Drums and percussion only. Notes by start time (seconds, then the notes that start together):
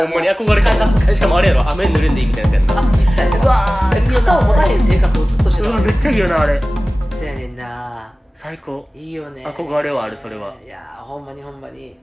0.47 kick, closed hi-hat, maracas
0.62 snare
0.72 closed hi-hat, ride, percussion blips, maracas
0.86 closed hi-hat, mid tom, maracas
0.96 kick, snare, closed hi-hat, maracas
1.10 snare, maracas
1.21 closed hi-hat, ride, percussion blips, maracas
1.35 closed hi-hat, maracas
1.46 kick, closed hi-hat, maracas
1.60 percussion blips, maracas
1.70 closed hi-hat, ride, maracas
1.84 closed hi-hat, maracas
1.95 kick, cross-stick, snare, closed hi-hat, maracas
2.09 closed hi-hat, mid tom
2.20 closed hi-hat, ride, maracas
2.34 snare, closed hi-hat, percussion blips, maracas
2.44 kick, closed hi-hat, percussion blips, maracas
2.58 snare
2.69 closed hi-hat, ride, percussion blips, maracas
2.82 closed hi-hat, mid tom, maracas
2.93 kick, snare, closed hi-hat, maracas
3.07 closed hi-hat, maracas
3.18 closed hi-hat, ride, percussion blips, maracas
3.32 closed hi-hat, percussion blips, maracas
3.42 kick, closed hi-hat, maracas
3.56 maracas
3.67 closed hi-hat, open hi-hat, ride, maracas
3.81 closed hi-hat, maracas
3.91 kick, cross-stick, snare, closed hi-hat, maracas
4.06 kick, closed hi-hat, percussion blips
4.16 closed hi-hat, ride, percussion blips, maracas
4.31 closed hi-hat, maracas
4.41 kick, closed hi-hat, maracas
4.55 snare
4.65 closed hi-hat, ride, percussion blips, maracas
4.79 closed hi-hat, mid tom, maracas
4.90 kick, snare, closed hi-hat, maracas
5.04 snare, percussion blips, maracas
5.14 closed hi-hat, ride, percussion blips, maracas
5.29 closed hi-hat, maracas
5.39 kick, closed hi-hat, maracas
5.54 maracas
5.64 closed hi-hat, ride, maracas
5.77 closed hi-hat, maracas
5.88 kick, cross-stick, snare, closed hi-hat, percussion blips, maracas
6.02 closed hi-hat, mid tom
6.13 closed hi-hat, ride, maracas
6.27 snare, closed hi-hat, percussion blips, maracas
6.37 kick, closed hi-hat, maracas
6.51 snare
6.62 closed hi-hat, ride, percussion blips, maracas
6.76 closed hi-hat, mid tom, percussion blips, maracas
6.87 kick, snare, closed hi-hat, maracas
7.01 closed hi-hat, maracas
7.11 closed hi-hat, ride, percussion blips, maracas
7.25 closed hi-hat, maracas
7.35 kick, closed hi-hat, maracas
7.50 maracas
7.61 closed hi-hat, open hi-hat, ride, percussion blips, maracas
7.75 closed hi-hat, maracas
7.85 kick, cross-stick, snare, closed hi-hat, maracas
7.99 kick, closed hi-hat, percussion blips
8.10 closed hi-hat, ride, maracas
8.24 closed hi-hat, maracas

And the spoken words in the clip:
でもほんまに憧れかも。しかもあれやろ？雨濡れんでいいみたいなやつやんな。あ一切だからうわーいいよな傘を持たへん生活をずっとしてたわ。うわめっちゃいいよなあれ。そやねんな。最高。いいよね。憧れはあるそれは。いやーほんまにほんまに。